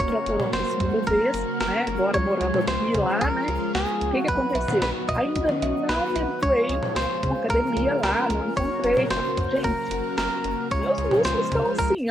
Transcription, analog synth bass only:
0.00 F#1
0.27 F#1
0.53 F#1
0.80 F#2
1.07 F#1
1.34 F#1
1.60 F#1
1.87 F#1
2.14 C#2
2.41 C#2
2.68 C#2
2.95 C#3
3.21 C#2
3.48 C#2
3.75 C#2
4.02 C#2
4.28 B1
4.55 B1
4.82 B1
5.09 B2
5.36 B1
5.62 B1
5.89 B1
6.16 B1
6.43 C#2
6.69 C#2
6.96 C#2
7.23 C#3
7.50 C#2
7.77 C#2
8.03 C#2
8.30 C#2
8.57 F#1
8.84 F#1
9.11 F#1
9.37 F#2
9.64 F#1
9.91 F#1
10.18 F#1
10.45 F#1
10.71 C#2
10.98 C#2
11.25 C#2
11.52 C#3
11.79 C#2

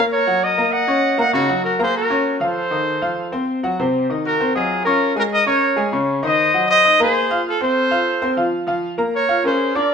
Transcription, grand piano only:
Already playing: A#3 A#4 A#5
0.27 F#3 F#4 F#5
0.58 A#3 A#4 A#5
0.87 C#4 C#5 C#6
1.18 A#3 A#4 A#5
1.33 C#3 C#4 C#5
1.49 F#3 F#4 F#5
1.79 A#3 A#4 A#5
2.10 C#4 C#5 C#6
2.40 F3 F4 F5
2.71 D#3 D#4 D#5
3.02 F3 F4 F5
3.32 C4 C5 C6
3.63 F#3 F#4 F#5
3.79 C3 C4 C5
4.10 D#3 D#4 D#5
4.40 C4 C5 C6
4.55 F#3 G#4 D#5
4.86 C#4 C#5 C#6
5.16 G#3 G#4 G#5
5.46 C#4 C#5 C#6
5.76 G#3 G#4 G#5
5.92 C#3 C#4 C#5
6.23 D#3 D#4 D#5
6.54 F#3 F#4 F#5
6.85 D#4 D#5 D#6
7.00 A#3 A#4 A#5
7.30 F4 F5 F6
7.61 C4 C5 C6
7.91 F4 F5 F6
8.22 C4 C5 C6
8.37 F3 F4 F5
8.67 F3 F4 F5
8.98 A#3 A#4 A#5
9.28 F4 F5 F6
9.44 C#4 A#4
9.75 D4 D5 D6

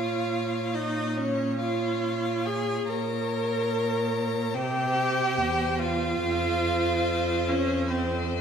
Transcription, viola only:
Already playing: F4
0.75 D#4
1.18 C#4
1.60 F4
2.46 G#4
2.89 A#4
4.55 G4
5.79 F4
7.49 C#4
7.90 C4

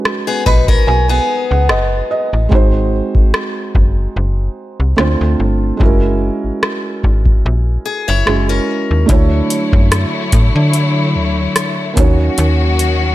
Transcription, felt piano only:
Already playing: G#3 C#4 D#4 F#4 B4
0.46 B5
0.87 G#5
1.09 G#5
1.51 F#5
1.69 D#5
2.11 D#5
2.49 G#3 C4 D#4
2.53 F#4 C5
4.97 A3 C4 D4 F4 C5
5.77 G#3 C#4 E4
5.82 F#4 A#4
8.25 G#3 C#4 E4 F#4 G#4
9.06 A3 D4 E4
9.10 F#4 C#5
11.94 A#3 C#4 D#4
11.98 F#4 C#5

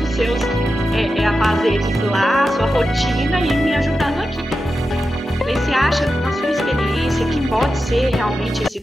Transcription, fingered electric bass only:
Already playing: A1
0.53 A1
0.79 A1
1.18 A1
1.44 E2
1.57 muted fingered electric bass stroke
1.69 G1
1.95 A2
2.60 G1
2.85 A1
3.50 A1
3.75 F#1
4.00 E1
4.65 E1
4.91 E1
5.29 E1
5.55 B1
5.69 muted fingered electric bass stroke
5.81 D2
6.07 E2
6.71 D2
6.97 E1
7.62 C#2
7.87 B1
8.13 B1

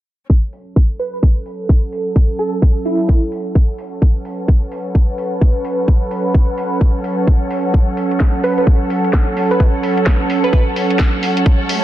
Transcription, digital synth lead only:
0.99 B4
1.13 B4
2.39 A4
2.85 E4
8.44 B4
8.58 B4
9.51 B4
10.44 B4
10.53 B4

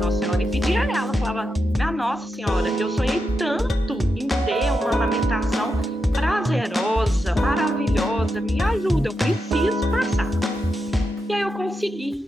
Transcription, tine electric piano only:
Already playing: G#3 D#4 F#4 C5
2.46 A3 E4 G#4 B4
4.31 C#5 F#5
4.51 B4 E5
4.81 G#4 C#5
4.91 A3 C#4 D#4 B4
7.36 G#3 C4 D#4 B4
7.43 C#4
9.51 G#3 C#4 E4 B4

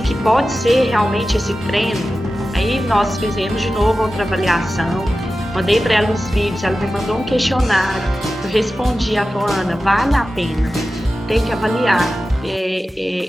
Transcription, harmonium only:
0.06 G4 C5 E5 A#5
2.57 D5 G5 A#5
5.09 A#3 C5 C6
6.32 A4 E5
7.57 G3 C4 F4
7.88 A#4
8.04 C5
8.37 D5
8.52 C5
8.69 D5
8.83 C5
8.99 A#4
9.15 C5
9.30 A#4
9.46 A4
9.61 C5
11.05 A#3 D4 F4
11.37 D5
11.54 E5
11.68 E5
11.84 D5
12.29 C5
12.47 A#4

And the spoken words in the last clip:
que pode ser realmente esse freno? Aí nós fizemos de novo outra avaliação, mandei para ela os vídeos, ela me mandou um questionário, eu respondi, a Ana, vale a pena, tem que avaliar. É,